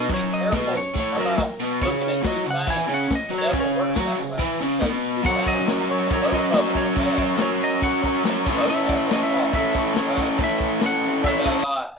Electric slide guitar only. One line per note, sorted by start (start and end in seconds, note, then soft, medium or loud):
0.00 0.12 D#5 medium
0.14 0.32 C#5 medium
0.34 0.73 D#5 medium
0.77 0.98 C#5 medium
1.00 1.20 C#5 medium
1.20 1.59 A#4 medium
1.83 2.26 C#5 loud
2.27 2.46 D#5 loud
2.50 2.69 F#5 loud
2.70 2.91 G#5 loud
2.94 3.14 F#5 medium
3.15 3.33 D#5 medium
3.38 3.57 C#5 medium
3.60 4.82 C#5 medium
5.26 5.48 F#5 loud
5.48 5.91 D#5 loud
5.91 6.12 C#5 loud
6.13 6.32 C#5 medium
6.34 6.77 D#5 loud
6.77 7.40 C#5 loud
7.42 7.61 C#5 medium
7.64 7.82 D#5 loud
7.83 8.23 F#5 medium
8.70 9.13 E5 loud
9.13 9.22 D#5 medium
9.23 9.52 E5 loud
9.55 9.94 E5 loud
9.99 10.42 C#5 medium
10.44 10.81 E5 loud
10.86 11.28 F#5 loud
11.26 11.64 E5 medium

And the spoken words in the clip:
you be careful about looking at two things. The devil works that way. He'll show you two things, and both of them are bad. Both have their faults, right? We've heard that a lot.